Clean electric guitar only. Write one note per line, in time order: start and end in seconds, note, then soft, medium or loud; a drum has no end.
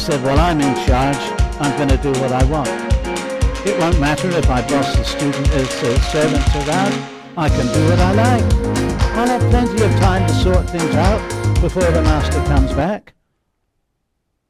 0.50 muted clean electric guitar stroke medium
0.61 0.81 F4 loud
0.61 0.82 F#4 medium
0.61 0.82 G#4 loud
0.61 0.82 A#4 loud
1.01 1.32 F4 medium
1.01 1.33 F#4 medium
1.01 1.33 G#4 medium
1.01 1.33 A#4 medium
1.63 1.77 F4 loud
1.63 1.77 F#4 loud
1.63 1.78 G#4 loud
1.63 1.78 A#4 loud
1.89 muted clean electric guitar stroke soft
2.53 muted clean electric guitar stroke medium
2.65 2.85 F4 loud
2.65 2.85 F#4 loud
2.65 2.85 G#4 loud
2.65 2.85 A#4 loud
3.04 3.16 F4 medium
3.04 3.16 F#4 medium
3.04 3.15 G#4 medium
3.04 3.15 A#4 medium
3.15 3.58 C#4 loud
3.15 3.58 G#4 medium
3.15 3.58 A#4 medium
3.15 3.58 C5 medium
3.66 3.80 C#4 loud
3.66 3.81 G#4 loud
3.66 3.81 A#4 loud
3.66 3.81 C5 loud
3.92 muted clean electric guitar stroke soft
4.57 muted clean electric guitar stroke medium
4.68 4.88 C#4 loud
4.68 4.88 G#4 loud
4.68 4.89 A#4 loud
4.68 4.89 C5 loud
5.07 5.39 C#4 medium
5.07 5.39 G#4 medium
5.07 5.39 A#4 medium
5.07 5.40 C5 loud
5.70 5.84 C#4 loud
5.70 5.84 G#4 loud
5.70 5.84 A#4 loud
5.70 5.85 D#5 loud
5.96 muted clean electric guitar stroke soft
6.60 muted clean electric guitar stroke medium
6.72 6.92 C#4 loud
6.72 6.92 G#4 loud
6.72 6.92 A#4 loud
6.72 6.92 C5 loud
7.73 7.93 F4 loud
7.73 7.94 G#4 loud
7.73 7.94 A#4 medium
7.73 7.94 C5 loud
8.13 8.25 F4 medium
8.13 8.25 G#4 medium
8.13 8.25 A#4 medium
8.13 8.25 C5 loud
8.38 muted clean electric guitar stroke soft
8.75 8.89 F4 loud
8.75 8.89 G#4 medium
8.75 8.90 A#4 loud
8.75 8.90 D#5 loud
9.00 9.40 F4 medium
9.00 9.40 G#4 medium
9.00 9.40 A#4 medium
9.00 9.41 C5 loud
9.77 9.97 F4 loud
9.77 9.97 G#4 medium
9.77 9.97 A#4 loud
9.77 9.97 C5 loud
10.16 10.28 F4 medium
10.16 10.28 G#4 medium
10.16 10.29 A#4 medium
10.16 10.29 C5 medium
10.42 muted clean electric guitar stroke soft
10.79 10.93 F4 loud
10.79 10.93 G#4 medium
10.79 10.93 A#4 loud
10.79 10.93 C5 loud
11.04 11.44 F4 medium
11.04 11.44 G#4 medium
11.04 11.44 A#4 medium
11.04 11.44 C5 medium
11.81 12.00 F4 loud
11.81 12.01 G4 loud
11.81 12.01 C5 loud
11.81 12.01 C#5 loud
12.20 12.32 F4 medium
12.20 12.32 G4 medium
12.20 12.32 C5 medium
12.20 12.32 C#5 loud
12.45 muted clean electric guitar stroke soft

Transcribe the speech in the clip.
said, Well, I'm in charge. I'm going to do what I want. It won't matter if I boss the student, uh, servants around. I can do what I like. I'll have plenty of time to sort things out before the master comes back.